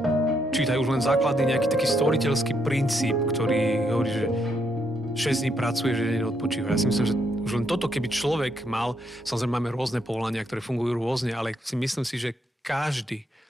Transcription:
\new Staff \with { instrumentName = "Felt piano" } { \time 3/4 \key aes \major \tempo 4 = 74 << { ees''4. des''8 c''16 des''16 c''16 aes'16 | bes'4. aes'8 c''4 | bes'2~ bes'8 r8 | <aes,, ees, aes c' ees' aes'>2.~ |
<aes,, ees, aes c' ees' aes'>2. | } \\ { \tuplet 3/2 { <ees, bes>8 ees'8 des'8 ees'8 bes8 ees'8 bes8 ees'8 bes8 } | \tuplet 3/2 { bes,8 f'8 ees'8 f'8 des'8 f'8 des'8 f'8 des'8 } | \tuplet 3/2 { bes,8 f'8 ees'8 f'8 des'8 f'8 des'8 f'8 des'8 } | r2. |
r2. | } >> }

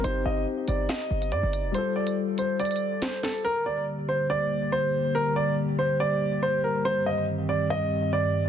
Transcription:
<<
  \new Staff \with { instrumentName = "Grand piano" } { \time 4/4 \key g \minor \tempo 4 = 141 c''8 ees''8 r8 d''8 ees''4 d''4 | c''8 d''8 r8 c''8 d''4 c''8 a'8 | bes'8 d''8 r8 c''8 d''4 c''4 | bes'8 d''8 r8 c''8 d''4 c''8 bes'8 |
c''8 ees''8 r8 d''8 ees''4 d''4 | }
  \new Staff \with { instrumentName = "Grand piano" } { \time 4/4 \key g \minor <c' ees' g'>1 | <g f' a'>1 | r1 | r1 |
r1 | }
  \new Staff \with { instrumentName = "Analog synth pad" } { \clef bass \time 4/4 \key g \minor << { r1 | r1 | <g g'>1~ | <g g'>1~ |
<g g'>1 | } \\ { r1 | r1 | <d bes>1~ | <d bes>1 |
<g, ees c'>1 | } >> }
  \new Staff \with { instrumentName = "808-style bass" } { \clef bass \time 4/4 \key g \minor g,,8 g,,8 r8 g,,8 r8 g,,8 g,16 g,,8 f,,16 | r1 | r1 | r1 |
r1 | }
  \new DrumStaff \with { instrumentName = "Drums" } \drummode { \time 4/4 hh4 r8 hh8 <hh sn>8. hh16 hh8 hh8 | hh8. hh16 r8 hh8 hh32 hh32 hh32 hh8 r32 <hh sn>8 <hho sn>8 | r4 r4 r4 r4 | r4 r4 r4 r4 |
r4 r4 r4 r4 | }
>>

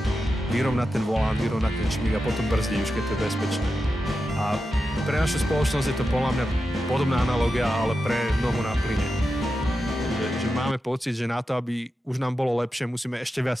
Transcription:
<<
  \new Staff \with { instrumentName = "Harmonica" } { \time 4/4 \key g \mixolydian \tempo 4 = 135 r1 | r4 f''8 d''4 c''8 f'8 g'8 | r4 d''8 f''4 bes''8 g''4~ | g''4 r2. |
r8 d'''8 bes''8 d'''8 bes''8 g''8 f''8 g''8 | f''8 d''8 bes'8 g'2 r8 | }
  \new Staff \with { instrumentName = "Transistor combo organ" } { \time 4/4 \key g \mixolydian r1 | r1 | <g' b' d''>1~ | <g' b' d''>2~ <g' b' d''>8 <f' c'' f''>4. |
<g' b' d''>1~ | <g' b' d''>2~ <g' b' d''>8 <f' c'' f''>4. | }
  \new Staff \with { instrumentName = "Overdriven electric guitar" } { \clef bass \time 4/4 \key g \mixolydian <g, d g>8 <f, c f>8 <g, d g>8 <g, d>8 r8 <cis aes cis'>8 <g, d>8 <f c' f'>8 | <g, d g>8 <d a d'>8 <c g c'>8 <bes, f bes>8 <c g c'>4 <g, d g>4 | <g, d g>8 <f, c f>8 <g, d g>8 <g, d>8 r8 <cis aes cis'>8 <g, d>8 <f c' f'>8 | <g, d g>8 <d a d'>8 <c g c'>8 <bes, f bes>8 <c g c'>8 <f c' f'>4. |
<g, d g>8 <f, c f>8 <g, d g>8 <g, d>8 r8 <cis aes cis'>8 <g, d>8 <f c' f'>8 | <g, d g>8 <d a d'>8 <c g c'>8 <bes, f bes>8 <c g c'>8 <f c' f'>4. | }
  \new Staff \with { instrumentName = "Fingered electric bass" } { \clef bass \time 4/4 \key g \mixolydian g,,8 f,,8 g,,8 g,,8 r8 cis,8 g,,8 f,8 | g,,8 d,8 c,8 bes,,8 c,4 g,,4 | g,,8 f,,8 g,,8 g,,8 r8 cis,8 g,,8 f,8 | g,,8 d,8 c,8 bes,,8 c,8 f,4. |
g,,8 f,,8 g,,8 g,,8 r8 cis,8 g,,8 f,8 | g,,8 d,8 c,8 bes,,8 c,8 f,4. | }
  \new DrumStaff \with { instrumentName = "Drums" } \drummode { \time 4/4 <cymc bd sn>8 bd8 <hho sn>4 <hho sn>8 bd8 <hho sn>8 bd8 | <hho bd sn>8 bd8 <hho sn>8 bd8 <hho sn>4 sn8 sn16 sn16 | <cymc bd sn>8 bd8 <hho sn>4 <hho sn>8 bd8 <hho sn>8 bd8 | <hho bd sn>8 bd8 <hho sn>8 bd8 <hho sn>8 bd8 <hho sn>4 |
<cymc bd sn>8 bd8 <hho sn>4 <hho sn>8 bd8 <hho sn>8 bd8 | <hho bd sn>8 bd8 <hho sn>8 bd8 sn16 sn16 sn16 sn16 sn16 sn16 sn16 sn16 | }
>>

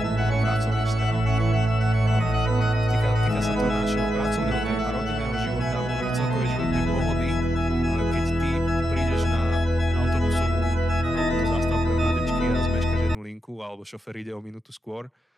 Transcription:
<<
  \new Staff \with { instrumentName = "Pipe organ" } { \time 4/4 \key e \major \tempo 4 = 110 e''16 <e'' fis''>16 cis''16 <e'' fis''>16 e''16 <e'' fis''>16 cis''16 <e'' fis''>16 e''16 <e'' fis''>16 cis''16 <e'' fis''>16 e''16 <e'' fis''>16 cis''16 <e'' fis''>16 | dis''16 <dis'' fis''>16 b'16 <dis'' fis''>16 dis''16 <dis'' fis''>16 b'16 <dis'' fis''>16 e''16 <e'' gis''>16 b'16 <e'' gis''>16 e''16 <e'' gis''>16 b'16 <e'' gis''>16 | e''16 <e'' fis''>16 cis''16 <e'' fis''>16 e''16 <e'' fis''>16 cis''16 <e'' fis''>16 e''16 <e'' gis''>16 b'16 <e'' gis''>16 dis''16 <dis'' a''>16 c''16 <dis'' a''>16 | e''16 <e'' gis''>16 b'16 <e'' gis''>16 e''16 <e'' gis''>16 b'16 <e'' gis''>16 e''16 <e'' gis''>16 b'16 <e'' gis''>16 e''16 <e'' gis''>16 b'16 <e'' gis''>16 |
e''16 <e'' gis''>16 b'16 <e'' gis''>16 e''16 <e'' gis''>16 b'16 <e'' gis''>16 e''16 <e'' gis''>16 b'16 <e'' gis''>16 e''16 <e'' gis''>16 b'16 <e'' gis''>16 | dis''16 <dis'' a''>16 b'16 <dis'' a''>16 dis''16 <dis'' a''>16 b'16 <dis'' a''>16 dis''16 <dis'' a''>16 b'16 <dis'' a''>16 dis''16 <dis'' a''>16 b'16 <dis'' a''>16 | }
  \new Staff \with { instrumentName = "Pipe organ" } { \clef bass \time 4/4 \key e \major << { a,8 cis'16 r4 r16 a,16 cis'16 e16 r4 r16 | a,8 b16 r4 r16 gis,8 b16 r4 r16 | a,8 a16 r4 r16 b,8 gis16 r16 b,8 a16 r16 | e,8 gis16 r4 r16 b,16 r16 gis16 r4 r16 |
e,8 gis16 r4 r16 b,16 r16 gis16 r4 r16 | e,16 dis'16 a16 r4 dis'16 e,16 a16 b,16 r4 dis'16 | } \\ { a,,2 a,,2 | a,,2 gis,,2 | a,,2 b,,4 b,,4 | e,,1 |
e,,1 | e,,2 e,,2 | } >> }
>>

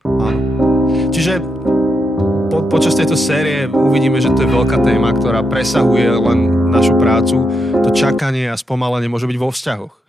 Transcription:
\new Staff \with { instrumentName = "Grand piano" } { \time 4/4 \key c \minor \tempo 4 = 59 c,8 <g c' ees'>4 <g c' ees'>8 g,8 <g c' ees'>4 <g c' ees'>8 | c,8 <aes c' f'>4 <aes c' f'>8 f,8 <aes c' f'>4 <aes c' f'>8 | }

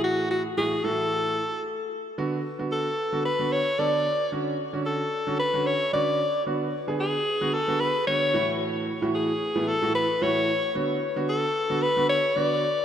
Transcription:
<<
  \new Staff \with { instrumentName = "Alto saxophone" } { \time 4/4 \key b \dorian \tempo 4 = 112 fis'8 fis'8 gis'8 a'4. r4 | r4 a'4 b'8 cis''8 d''4 | r4 a'4 b'8 cis''8 d''4 | r4 gis'4 a'8 b'8 cis''4 |
r4 gis'4 a'8 b'8 cis''4 | r4 a'4 b'8 cis''8 d''4 | }
  \new Staff \with { instrumentName = "Grand piano" } { \time 4/4 \key b \dorian <a, e a fis'>8. r16 <a, e a fis'>16 r16 <a, e a fis'>4 r4. | <d b fis'>16 r8 <d b fis'>8 r8 <d b fis'>16 r16 <d b fis'>16 r8 <d b a'>8 r8 | <d cis' fis'>16 r8 <d cis' fis'>8 r8 <d cis' fis'>16 r16 <d cis' fis'>16 r8 <d cis' fis'>8 r8 | <d b fis'>16 r8 <d b gis'>8 r8 <d b fis'>16 r16 <d b fis'>16 r8 <d b fis'>8 <a, e a fis'>8~ |
<a, e a fis'>8 r16 <a, e a fis'>8 r8 <a, e a b>16 r16 <a, e a fis'>16 r8 <a, e a fis'>8 r8 | <d b fis'>16 r8 <d b fis'>8 r8 <d b fis'>16 r16 <d b fis'>16 r8 <d b fis'>8 r8 | }
>>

